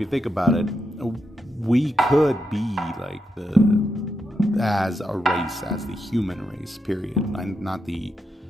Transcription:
0.47 taiko high
1.99 taiko rim
2.78 taiko rim
3.56 taiko high
4.40 taiko high
5.26 taiko rim
5.71 taiko high
7.16 taiko high

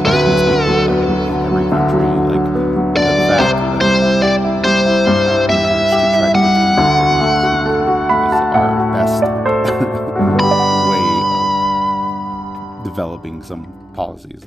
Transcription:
Already playing: D2 D3 F#3 B3
0.06 D1 D2 B4
0.27 F#3
0.47 D3
0.63 A4
0.68 F#3
0.88 B3
1.09 F#3
1.30 D3
1.51 F#3
1.72 D2 D3
1.93 F#3
2.14 D3
2.35 F#3
2.55 B3
2.76 F#3
2.97 D3 D5
3.18 F#3
3.38 C2 C3 C5
3.60 E4
3.81 G3 C5
4.02 E4
4.22 G4 D5
4.44 E4
4.64 G3 C5
4.86 E4
5.07 G2 G3
5.28 E4
5.49 G3 E5
5.71 E4
5.92 G4
6.13 E4
6.35 G3 F#5
6.56 E4
6.77 D2 D3
6.99 F#4
7.21 A3
7.43 F#4
7.66 A4
7.87 F#4
8.09 A3 B5
8.32 F#4 A5
8.54 A2 A3 F#5
8.77 F#4
9.00 A3 E5
9.22 F#4 D5
9.46 A4 C5
9.68 F#4 C5
9.92 A3
10.16 G2 F#4
10.27 D3
10.35 B3
10.39 G4 B5
10.51 D5
10.59 F#5

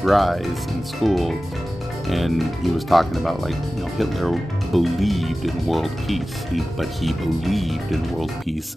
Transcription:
Already playing: C3 F3 A#3 D#4 F4
0.08 G#1, kick, cross-stick, closed hi-hat
0.19 A#3, kick, closed hi-hat
0.33 closed hi-hat
0.43 A#1 D3 G3 C4 F4 A4, cross-stick, closed hi-hat
0.57 E4, kick, closed hi-hat
0.68 A#1, kick, cross-stick, closed hi-hat
0.81 closed hi-hat
0.93 D4, muted fretless electric bass stroke, cross-stick, closed hi-hat
1.06 A1 D3 G3 C4 F4 A4, kick
1.17 kick, cross-stick, closed hi-hat
1.30 E4, closed hi-hat
1.42 F2, closed hi-hat
1.54 D4, kick, cross-stick, closed hi-hat
1.66 A#1, kick, closed hi-hat
1.80 cross-stick, closed hi-hat
1.90 D3 G3 C4 D4 F4 A4, closed hi-hat
2.04 A#1, kick, cross-stick, closed hi-hat
2.15 A#3, kick, closed hi-hat
2.29 muted fretless electric bass stroke, closed hi-hat
2.39 A#1 C4, cross-stick, closed hi-hat
2.53 E4, muted fretless electric bass stroke, kick, closed hi-hat
2.65 A#1 D3 G3 C4 F4 G4, kick, cross-stick, closed hi-hat
2.78 closed hi-hat
2.88 D4, muted fretless electric bass stroke, cross-stick, closed hi-hat
3.02 F2 D3 G3 C4 F4 C5, kick, closed hi-hat
3.14 kick, cross-stick, closed hi-hat
3.26 E4, closed hi-hat
3.39 D2 A5, closed hi-hat
3.51 D4, kick, cross-stick, closed hi-hat
3.63 A#1 F5, kick, closed hi-hat
3.77 cross-stick, closed hi-hat
3.87 D3 G3 C4 D4 F4 A4, closed hi-hat
4.01 A#1, kick, cross-stick, closed hi-hat
4.12 A#1 A#3 E5, kick, snare
4.25 high tom
4.36 A1 C4 D5, mid tom
4.50 E4, floor tom
4.61 G#1 C3 F3 A#3 D#4 G#4, kick, cross-stick, closed hi-hat
4.75 closed hi-hat
4.85 D#4, muted fretless electric bass stroke, cross-stick, closed hi-hat
4.98 G1 C3 F3 A#3 D#4 G4, kick
5.10 kick, cross-stick, closed hi-hat
5.23 F4, closed hi-hat
5.34 D#2, closed hi-hat
5.48 D#4, kick, cross-stick, closed hi-hat
5.59 G#1, kick, closed hi-hat
5.73 cross-stick, closed hi-hat
5.83 C3 F3 A#3 D#4 G#4, closed hi-hat
5.97 G#1, kick, cross-stick, closed hi-hat
6.08 A#3, kick, closed hi-hat
6.22 muted fretless electric bass stroke, closed hi-hat
6.32 G#1 C4, cross-stick, closed hi-hat
6.45 D#4, muted fretless electric bass stroke, kick, closed hi-hat
6.58 G#1 C3 F3 A#3 D#4 A#4, kick, cross-stick, closed hi-hat
6.72 closed hi-hat
6.81 D#4, muted fretless electric bass stroke, cross-stick, closed hi-hat
6.95 D#2 C3 F3 A#3 D#4 A#4, kick, closed hi-hat
7.07 kick, cross-stick, closed hi-hat
7.18 F4, closed hi-hat
7.32 C2, closed hi-hat
7.44 D#4, kick, cross-stick, closed hi-hat
7.56 G#1, kick, closed hi-hat
7.69 cross-stick, closed hi-hat
7.79 C3 F3 A#3 D#4 G4, closed hi-hat
7.93 F2, kick, cross-stick, closed hi-hat
8.04 A#3, kick, closed hi-hat
8.17 closed hi-hat
8.28 A#1 D3 G3 C4 F4 A4, cross-stick, closed hi-hat

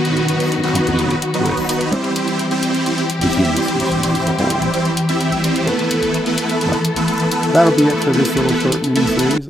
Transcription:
Already playing: D#3 F#3 B3 D#4 F#4 B4
0.05 F#3 B3 D#4 F#4 B4, closed hi-hat
0.17 closed hi-hat
0.28 F#3 B3 D#4 F#4 B4, closed hi-hat
0.40 closed hi-hat
0.52 closed hi-hat
0.64 F#3 B3 D#4 F#4 B4, closed hi-hat
0.75 closed hi-hat
0.87 closed hi-hat
0.99 F#3 B3 D#4 F#4 B4, closed hi-hat
1.10 closed hi-hat
1.22 closed hi-hat
1.34 F#3 B3 D#4 F#4 B4, closed hi-hat
1.46 closed hi-hat
1.57 closed hi-hat
1.69 F#3 B3 D#4 F#4 B4, closed hi-hat
1.81 closed hi-hat
1.91 E3 G3 C4 E4 G4 C5, closed hi-hat
2.04 closed hi-hat
2.16 G3 C4 E4 G4 C5, closed hi-hat
2.28 closed hi-hat
2.39 closed hi-hat
2.51 G3 C4 E4 G4 C5, closed hi-hat
2.63 closed hi-hat
2.75 closed hi-hat
2.86 G3 C4 E4 G4 C5, closed hi-hat
2.98 closed hi-hat
3.10 closed hi-hat
3.21 G3 C4 E4 G4 E5, closed hi-hat
3.33 closed hi-hat
3.45 closed hi-hat
3.57 G3 C4 E4 G4 C5, closed hi-hat
3.68 closed hi-hat
3.80 G3 C4 E4 G4 C5, closed hi-hat
3.92 closed hi-hat
4.03 G3 C4 E4 G4 C5, closed hi-hat
4.15 closed hi-hat
4.27 closed hi-hat
4.39 G3 C4 E4 G4 C5, closed hi-hat
4.50 closed hi-hat
4.62 closed hi-hat
4.74 G3 C4 E4 G4 C5, closed hi-hat
4.85 closed hi-hat
4.97 closed hi-hat
5.09 G3 C4 E4 G4 E5, closed hi-hat
5.21 closed hi-hat
5.32 closed hi-hat
5.44 G3 C4 E4 G4 C5, closed hi-hat
5.56 closed hi-hat
5.66 A3 B3 E4 A4 B4, closed hi-hat
5.79 closed hi-hat
5.91 A3 B3 E4 A4 B4, closed hi-hat
6.03 closed hi-hat
6.14 closed hi-hat
6.26 A3 B3 E4 A4 B4, closed hi-hat
6.38 closed hi-hat
6.49 closed hi-hat
6.61 A3 B3 E4 A4 B4, closed hi-hat
6.73 closed hi-hat
6.85 closed hi-hat
6.96 A3 B3 E4 A4 B4, closed hi-hat
7.08 closed hi-hat
7.20 closed hi-hat
7.31 A3 B3 E4 A4 B4, closed hi-hat
7.43 closed hi-hat
7.55 A3 B3 E4 A4 B4, closed hi-hat
7.67 closed hi-hat
7.78 A3 B3 E4 A4 B4, closed hi-hat
7.90 closed hi-hat
8.02 closed hi-hat
8.13 A3 B3 E4 A4 B4, closed hi-hat
8.25 closed hi-hat
8.37 closed hi-hat
8.49 A3 B3 E4 A4 B4, closed hi-hat
8.60 closed hi-hat
8.72 closed hi-hat
8.84 closed hi-hat
8.96 A3 B3 E4 A4 E5, closed hi-hat
9.07 closed hi-hat
9.19 A3 B3 E4 A4 B4, closed hi-hat
9.31 closed hi-hat

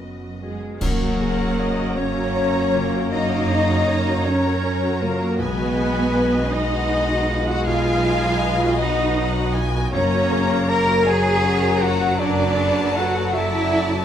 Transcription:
Already playing: F#1 F#2 F#3 B3 F#4 B4 D#5
0.02 B3
0.41 G#3 B3 F#4 G#4 D#5
0.81 F#2 F#3 A#3 A#4 C#5 F#5, concert bass drum, crash
1.00 C#4 F#4
1.19 C#3 G#4 A#4
1.40 F#4
1.58 C#5 D#5
1.79 F#4
1.96 A#3 C#4 A#4 C#5 A#5
2.16 F#4 C#5
2.37 C#4
2.55 F#4
2.74 C#3 F4
2.93 C#4 F#4
3.11 F#2 D#4 F#4 C#5 D#5 A#5
3.30 C#3 C#4
3.49 C#4 D#4 G#4
3.69 F#4
3.88 A#4 C#5
4.06 F#4
4.24 F#3 C#4 C#5
4.44 F#4 C#5
4.63 C#4
4.82 C#4 F#4
5.01 C#3 A#3 F4 A#4
5.20 C#4 F#4
5.39 B1 B2 G#3 B3 B4 D#5 G#5
5.58 B3 F#4
5.77 D#4 G#4
5.95 F#4
6.15 B4
6.33 F#4 D#5
6.52 D#4 D#5 F#5
6.72 F#4
6.90 D#4 B4
7.10 F#4
7.28 D#4 F4
7.47 B3 F#4 F#5
7.66 B1 B2 F4 B4 D#5 F5 G#5
7.86 F#3 D#4
8.05 D#4 F4
8.24 F#3
8.42 B4
8.61 F#4 D#5
8.80 F#3 D#4 D#5 F#5
8.99 F#4 D#5
9.17 D#4 B4 F#5
9.36 F#4
9.55 D#4 F4 G#5
9.73 B3 F#4
9.92 F#1 F#2 A#3 C#4 A#4 C#5 A#5
10.12 A#3 F#4
10.31 C#4 G#4
10.49 F#4
10.68 A#4 A#5
10.87 F#4 C#5
11.05 F#3 G#4 C#5 G#5 A#5
11.25 F#4 C#5
11.44 C#4
11.62 F#4
11.81 C#4 F4 F#4 F#5
12.00 A#3 F#4
12.19 F#2 D4 B4 D5 A5
12.38 A3 F#4
12.58 E4 G#4
12.76 F#4
12.95 F#4 A4 F#5
13.15 F#4 E5
13.33 E4 A4 D5 E5 A5
13.53 F#4 E5
13.72 E4 A4
13.91 F#4

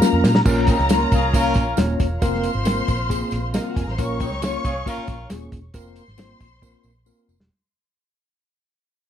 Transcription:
Already playing: C#3 F3 A#3 F4 A#4 A#5
0.01 A#3 C#4 F4 A#4, muted picked electric bass stroke, snare, tambourine
0.13 F2
0.24 A#2, snare, tambourine
0.35 snare
0.45 A#1 F3 A#3 C#4 F4 A#4 A#5, kick, crash, tambourine
0.67 G#3 C4 D#4, kick, closed hi-hat, tambourine
0.79 C#2, snare
0.89 A#3 C#4 F4 A#4, snare, closed hi-hat, tambourine
1.12 C2 C#4 F4 G#4, kick, closed hi-hat, tambourine
1.34 A#3 C#4 F4 A#4 C#5, kick, closed hi-hat, tambourine
1.54 A#1, kick, closed hi-hat, tambourine
1.77 D#1 A#3 C#4 F4 C#5, snare, closed hi-hat, tambourine
2.00 E1, kick, closed hi-hat, tambourine
2.22 F1 C3 A#3 C4 F4 A#4 C5 C6, kick, closed hi-hat, tambourine
2.34 snare
2.43 closed hi-hat, tambourine
2.55 G#1
2.65 A#3 C4 F4 A#4, snare, closed hi-hat, tambourine
2.88 A#1, kick, closed hi-hat, tambourine
3.10 A#3 C4 F4 G#4, kick, closed hi-hat, tambourine
3.31 A#1, closed hi-hat, tambourine
3.54 A#3 C4 D#4 F4 A#4 D#5, snare, closed hi-hat, tambourine
3.62 F4 F5
3.69 F#4 F#5
3.76 F1 G#4 G#5, kick, closed hi-hat, tambourine
3.84 A#4 A#5
3.88 A1 C5 C6, snare
3.98 A#1 A#3 C#4 F4 A#4 C#5 C#6, kick, closed hi-hat, tambourine
4.20 G#3 C4 D#4, kick, closed hi-hat, tambourine
4.31 C#2, snare
4.42 A#3 C#4 F4 C#5, snare, closed hi-hat, tambourine
4.64 C2 C#4 F4 G#4, kick, closed hi-hat, tambourine
4.86 A#3 C#4 F4 A#4, kick, closed hi-hat, tambourine
4.98 muted picked electric bass stroke
5.07 A#1, kick, closed hi-hat, tambourine
5.30 D#1 A#3 C#4 F4 G#4, snare, closed hi-hat, tambourine
5.52 E1, kick, closed hi-hat, tambourine
5.74 F1 A#3 C4 F4 A#4 C5 C6, kick, closed hi-hat, tambourine
5.96 closed hi-hat, tambourine
6.08 G#1, snare
6.18 A#3 C4 F4 C5, snare, closed hi-hat, tambourine
6.40 A#1, kick, closed hi-hat, tambourine
6.62 A#3 C4 F4 A#4, kick, tambourine
6.83 A#1, tambourine
7.06 A#3 C4 F4 A#4, tambourine
7.29 F1, tambourine
7.40 E1, snare

